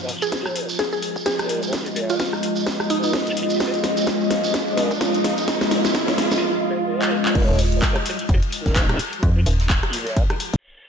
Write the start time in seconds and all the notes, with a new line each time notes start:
Already playing: G#3 F4 D#5, riser
0.09 open hi-hat
0.22 G#4, closed hi-hat, shekere
0.32 kick, snare, closed hi-hat, shekere
0.46 cross-stick, shekere
0.56 open hi-hat
0.69 shekere
0.79 G#4, kick, snare, closed hi-hat, shekere
0.92 G#4, shekere
1.02 open hi-hat
1.16 kick, shekere
1.26 G#4, kick, snare, closed hi-hat, shekere
1.39 cross-stick, closed hi-hat, shekere
1.49 open hi-hat
1.63 closed hi-hat, shekere
1.73 kick, snare, closed hi-hat, shekere
1.86 closed hi-hat, shekere
1.96 open hi-hat
2.10 F4, closed hi-hat, shekere
2.20 F4, kick, snare, closed hi-hat, shekere
2.33 cross-stick, shekere
2.43 open hi-hat
2.56 shekere
2.67 kick, snare, closed hi-hat, shekere
2.80 cross-stick, shekere
2.90 D#4, open hi-hat
3.03 D#4, shekere
3.13 kick, snare, closed hi-hat, shekere
3.27 closed hi-hat, shekere
3.37 open hi-hat
3.50 closed hi-hat, shekere
3.60 kick, snare, closed hi-hat, shekere
3.74 closed hi-hat, shekere
3.84 snare, open hi-hat
3.97 closed hi-hat, shekere
4.06 kick, snare, closed hi-hat, shekere
4.20 shekere
4.31 snare, open hi-hat
4.44 shekere
4.54 kick, snare, closed hi-hat, shekere
4.67 shekere
4.77 snare, open hi-hat
4.91 kick, shekere
5.01 kick, snare, closed hi-hat, shekere
5.14 closed hi-hat, shekere
5.24 snare, open hi-hat
5.38 closed hi-hat, shekere
5.48 kick, snare, closed hi-hat, shekere
5.61 snare, closed hi-hat, shekere
5.71 snare, open hi-hat
5.85 snare, closed hi-hat, shekere
5.94 kick, snare, closed hi-hat, shekere
6.08 snare, shekere
6.18 snare, open hi-hat
6.31 snare, shekere
6.42 swell
7.02 clap
7.25 clap
7.35 F1 G#3 F4 D#5, kick, closed hi-hat, crash, ride
7.49 D#1
7.59 open hi-hat
7.72 closed hi-hat
7.82 kick, snare, clap, closed hi-hat, ride
7.95 cross-stick, closed hi-hat, ride
8.05 open hi-hat, ride
8.19 closed hi-hat, ride
8.29 F1, kick, closed hi-hat, ride
8.43 closed hi-hat
8.52 open hi-hat, ride
8.66 D#1, kick, snare, closed hi-hat
8.76 kick, snare, clap, closed hi-hat, ride
8.89 cross-stick, closed hi-hat, ride
8.99 open hi-hat, ride
9.13 closed hi-hat
9.23 F2, kick, closed hi-hat, ride
9.46 D#1, open hi-hat, ride
9.60 snare, closed hi-hat
9.69 kick, snare, clap, closed hi-hat, ride
9.82 cross-stick, closed hi-hat, ride
9.93 open hi-hat, ride
10.07 snare, closed hi-hat
10.17 kick, closed hi-hat, ride
10.30 cross-stick, closed hi-hat, ride
10.40 open hi-hat, ride